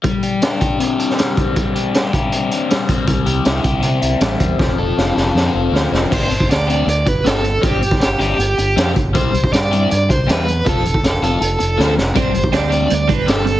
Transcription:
<<
  \new Staff \with { instrumentName = "Overdriven electric guitar" } { \time 4/4 \key c \major \tempo 4 = 159 r1 | r1 | r1 | r1 |
c''4 d''4 d''8 b'8 a'4 | g'4 g'8 g'2 r8 | c''4 d''4 d''8 c''8 b'4 | a'4 a'8 a'2 r8 |
c''4 d''4 d''8 b'8 a'4 | }
  \new Staff \with { instrumentName = "Overdriven electric guitar" } { \time 4/4 \key c \major g8 g'8 d'8 g'8 c'8 d'8 g8 c'8 | g8 g'8 d'8 g'8 c'8 d'8 g8 c'8 | g8 g'8 e'8 g'8 c'8 e'8 g8 c'8 | f8 a'8 f'8 a'8 c'8 f'8 f8 c'8 |
<c' d' g'>8 r4 <c' d' g'>8 r4 <c' d' g'>8 r8 | <c' d' g'>8 r4 <c' d' g'>8 r4 <c' d' g'>8 r8 | <g c' e' g'>8 r4 <g c' e' g'>8 r4 <g c' e' g'>8 r8 | <f c' f' a'>8 r4 <f c' f' a'>8 r4 <f c' f' a'>8 r8 |
<g c' d' g'>8 r4 <g c' d' g'>8 r4 <g c' d' g'>8 r8 | }
  \new Staff \with { instrumentName = "Clean electric guitar" } { \time 4/4 \key c \major r1 | r1 | r1 | r1 |
r1 | r1 | r1 | r1 |
<g c' d'>8 <g c'>8 <g c' d'>8 <g c'>8 <g c'>8 <g c' d'>8 <g c'>8 <g c'>8 | }
  \new Staff \with { instrumentName = "Fingered electric bass" } { \clef bass \time 4/4 \key c \major r1 | r1 | c,8 c,8 c,8 c,8 c8 c,8 a,,8 e,8 | f,,8 f,,8 f,,8 f,,8 f,8 f,,8 d,8 f,,8 |
g,,8 g,,8 d,4 d,8 g,,8 g,,4 | g,,4 g,,8 g,,8 g,,8 g,,8 f,8 g,,8 | c,8 c,8 g,4 g,8 c,8 e,4 | f,,4 f,,8 f,,8 f,,8 f,,8 d,8 f,,8 |
g,,8 g,,8 d,4 d,8 g,,8 g,,4 | }
  \new DrumStaff \with { instrumentName = "Drums" } \drummode { \time 4/4 <hh bd>8 hh8 <hh sn>8 <hh bd>8 hh8 hh16 sn16 <hh sn>8 <hh bd>8 | <hh bd>8 hh8 <hh sn>8 <hh bd>8 hh8 hh8 <hh sn>8 <hh bd>8 | <hh bd>8 hh8 <hh sn>8 <hh bd>8 hh8 hh8 <hh sn>8 <hh bd>8 | <bd sn>4 sn8 sn8 sn4 sn8 sn8 |
<cymc bd>8 hh16 bd16 <hh sn>8 hh8 hh8 <hh bd>8 <hh sn>8 hh8 | <hh bd>8 hh16 <bd sn>16 <hh sn>8 hh8 hh8 hh8 <hh sn>8 <hh bd>8 | <hh bd>8 hh16 bd16 <hh sn>8 hh8 hh8 <hh bd>8 <hh sn>8 hh8 | <hh bd>8 hh16 bd16 <hh sn>8 hh8 hh8 hh8 sn8 sn8 |
<hh bd>8 hh16 bd16 <hh sn>8 hh8 hh8 <hh bd>8 <hh sn>8 hh8 | }
>>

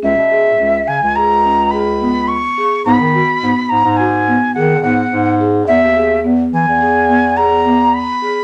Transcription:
<<
  \new Staff \with { instrumentName = "Flute" } { \time 5/4 \key cis \dorian \tempo 4 = 106 e''4. gis''8 ais''4 b''4 cis'''4 | b''4. ais''8 gis''4 fis''8 fis''4 r8 | e''4 r8 gis''4. ais''4 b''4 | }
  \new Staff \with { instrumentName = "Marimba" } { \time 5/4 \key cis \dorian cis'8 gis'8 cis'4 gis'8 cis'8 gis'8 b4 gis'8 | b8 fis'8 b4 fis'8 b8 gis'8 b4 gis'8 | b8 gis'8 b4 gis'8 b8 gis'8 b4 gis'8 | }
  \new Staff \with { instrumentName = "Bass clarinet" } { \clef bass \time 5/4 \key cis \dorian cis,16 b,8. cis,8 cis16 cis,2.~ cis,16 | gis,16 dis8 r16 gis,16 r16 gis,16 gis,4~ gis,16 dis8 gis,8 gis,4 | e,16 dis,8. e,8 e16 e,2.~ e,16 | }
>>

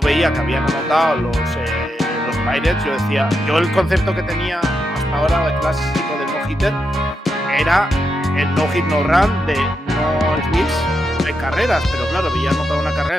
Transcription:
<<
  \new Staff \with { instrumentName = "Lead electric guitar" } { \time 4/4 \key ees \minor \tempo 4 = 91 r1 | r1 | r1 | r1 |
bes'4 r8 c''8 des''4 des''4 | }
  \new Staff \with { instrumentName = "Clean electric guitar" } { \time 4/4 \key ees \minor <ees, bes, ees ges bes ees'>8. <ees ges bes ees'>16 <ees, bes, ees ges bes ees'>8 <ees ges bes ees'>8 <ees ges bes ees'>8 <ees ges bes ees'>8 <ees, bes, ees ges bes ees'>8 <ees ges bes ees'>16 <ees ges bes ees'>16 | <aes, ees aes bes ees'>8. <aes bes ees'>16 <aes, ees aes bes ees'>8 <ees aes bes ees'>8 <ees aes bes ees'>8 <ees aes bes ees'>8 <aes, ees aes bes ees'>8 <ees aes bes ees'>16 <aes bes ees'>16 | <des aes des' f' aes'>8. <des' f' aes'>16 <des aes des' f' aes'>8 <aes des' f' aes'>8 <aes des' f' aes'>8 <aes des' f' aes'>8 <des aes des' f' aes'>8 <aes des' f' aes'>16 <des' f' aes'>16 | <ges, des ges bes des' ges'>8. <ges bes des' ges'>16 <ges, des ges bes des' ges'>8 <ges bes des' ges'>8 <ges bes des' ges'>8 <ges bes des' ges'>8 <ges, des ges bes des' ges'>8 <ges bes des' ges'>16 <ges bes des' ges'>16 |
<ees, bes, ees ges bes ees'>1 | }
  \new Staff \with { instrumentName = "Fingered electric bass" } { \clef bass \time 4/4 \key ees \minor ees,,8 des,8 r8. bes,,16 ees,16 ees,,8 r8. g,,16 r16 | aes,,16 r16 aes,4~ aes,16 ees,16 aes,16 aes,,16 aes,,16 r16 c,16 r16 c,8 | des,8 c,8 r8. aes,,16 des16 des,8 r8. aes,,16 r16 | ges,,16 r16 ges,4~ ges,16 des,16 ges,16 ges,,16 ges,,16 r16 bes,,16 ges,,16 f,,16 ees,,16 |
ees,,8 ees,16 ees,,2 ees,4~ ees,16 | }
  \new DrumStaff \with { instrumentName = "Drums" } \drummode { \time 4/4 <hh bd>8 hh8 <hh sn>8 hh8 <hh bd>8 hh8 <hh sn>8 hh8 | <hh bd>8 hh8 <hh sn>8 hh8 <hh bd>8 hh8 <hh sn>8 hh8 | <hh bd>8 hh8 <hh sn>8 hh8 <hh bd>8 hh8 <hh sn>8 hh8 | <hh bd>8 hh8 <hh sn>8 hh8 <hh bd>8 hh8 sn8 toml16 tomfh16 |
<cymc bd>4 <hho sn>4 <hho bd>4 <hho sn>4 | }
>>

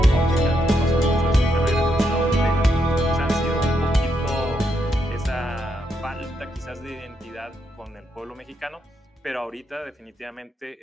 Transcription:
<<
  \new Staff \with { instrumentName = "Analog synth pad" } { \time 4/4 \key e \mixolydian \tempo 4 = 92 << { <gis'' d'''>1~ | <gis'' d'''>1 | <a'' e'''>1~ | <a'' e'''>1 | } \\ { <b' e''>1~ | <b' e''>1 | <c'' e''>1 | <cis'' gis''>1 | } >> }
  \new Staff \with { instrumentName = "Twelve-string acoustic guitar" } { \time 4/4 \key e \mixolydian e8 d'8 gis'8 d'8 b8 gis'8 d'8 b8 | e8 d'8 gis'8 d'8 b8 gis'8 d'8 b8 | f8 c'8 e'8 c'8 a8 e'8 c'8 a8 | r8 b16 cis'16 e'8 cis'8 e8 e'8 cis'8 gis8 | }
  \new Staff \with { instrumentName = "Picked electric bass" } { \clef bass \time 4/4 \key e \mixolydian e,,4 e,,4 e,,4. fis,,8 | e,,4. e,,4. gis,,8 fis,,8 | f,,4 f,,4 f,,4. g,,8 | a,,4. gis,,4. cis,8 gis,,8 | }
  \new DrumStaff \with { instrumentName = "Drums" } \drummode { \time 4/4 <hh bd>4 <hh sn>4 <hh bd>4 <hh sn>4 | <hh bd>4 <hh sn>4 <hh bd>4 <hh sn>8 bd8 | <hh bd>4 <hh sn>4 <hh bd>4 <hh sn>4 | <hh bd>4 <hh sn>4 <hh bd>4 sn16 sn16 sn16 sn16 | }
>>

